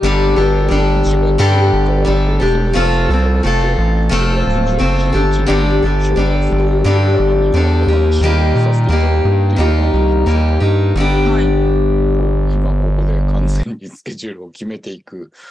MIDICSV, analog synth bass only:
0, 0, Header, 1, 2, 480
1, 0, Start_track
1, 0, Tempo, 682594
1, 26, Time_signature, 4, 2, 24, 8
1, 9587, End_track
2, 0, Start_track
2, 0, Title_t, "Analog synth bass"
2, 0, Program_c, 0, 38
2, 20, Note_on_c, 0, 31, 94
2, 244, Note_off_c, 0, 31, 0
2, 262, Note_on_c, 0, 31, 81
2, 484, Note_off_c, 0, 31, 0
2, 500, Note_on_c, 0, 31, 90
2, 722, Note_off_c, 0, 31, 0
2, 745, Note_on_c, 0, 31, 89
2, 965, Note_off_c, 0, 31, 0
2, 984, Note_on_c, 0, 43, 91
2, 1204, Note_off_c, 0, 43, 0
2, 1217, Note_on_c, 0, 31, 90
2, 1440, Note_off_c, 0, 31, 0
2, 1460, Note_on_c, 0, 31, 97
2, 1681, Note_off_c, 0, 31, 0
2, 1701, Note_on_c, 0, 28, 84
2, 1921, Note_off_c, 0, 28, 0
2, 1941, Note_on_c, 0, 29, 95
2, 2161, Note_off_c, 0, 29, 0
2, 2177, Note_on_c, 0, 36, 87
2, 2398, Note_off_c, 0, 36, 0
2, 2424, Note_on_c, 0, 29, 83
2, 2642, Note_off_c, 0, 29, 0
2, 2658, Note_on_c, 0, 33, 84
2, 2879, Note_off_c, 0, 33, 0
2, 2893, Note_on_c, 0, 29, 86
2, 3116, Note_off_c, 0, 29, 0
2, 3139, Note_on_c, 0, 26, 87
2, 3359, Note_off_c, 0, 26, 0
2, 3380, Note_on_c, 0, 30, 99
2, 3600, Note_off_c, 0, 30, 0
2, 3615, Note_on_c, 0, 31, 90
2, 3837, Note_off_c, 0, 31, 0
2, 3863, Note_on_c, 0, 31, 95
2, 4081, Note_off_c, 0, 31, 0
2, 4102, Note_on_c, 0, 31, 83
2, 4321, Note_off_c, 0, 31, 0
2, 4336, Note_on_c, 0, 31, 81
2, 4558, Note_off_c, 0, 31, 0
2, 4582, Note_on_c, 0, 31, 90
2, 4801, Note_off_c, 0, 31, 0
2, 4818, Note_on_c, 0, 43, 88
2, 5039, Note_off_c, 0, 43, 0
2, 5057, Note_on_c, 0, 31, 90
2, 5279, Note_off_c, 0, 31, 0
2, 5300, Note_on_c, 0, 40, 96
2, 5521, Note_off_c, 0, 40, 0
2, 5536, Note_on_c, 0, 39, 89
2, 5758, Note_off_c, 0, 39, 0
2, 5772, Note_on_c, 0, 39, 91
2, 5997, Note_off_c, 0, 39, 0
2, 6015, Note_on_c, 0, 46, 85
2, 6238, Note_off_c, 0, 46, 0
2, 6251, Note_on_c, 0, 39, 87
2, 6477, Note_off_c, 0, 39, 0
2, 6504, Note_on_c, 0, 43, 85
2, 6724, Note_off_c, 0, 43, 0
2, 6741, Note_on_c, 0, 39, 89
2, 6962, Note_off_c, 0, 39, 0
2, 6987, Note_on_c, 0, 36, 81
2, 7206, Note_off_c, 0, 36, 0
2, 7220, Note_on_c, 0, 39, 91
2, 7442, Note_off_c, 0, 39, 0
2, 7464, Note_on_c, 0, 43, 81
2, 7684, Note_off_c, 0, 43, 0
2, 7701, Note_on_c, 0, 31, 88
2, 9587, Note_off_c, 0, 31, 0
2, 9587, End_track
0, 0, End_of_file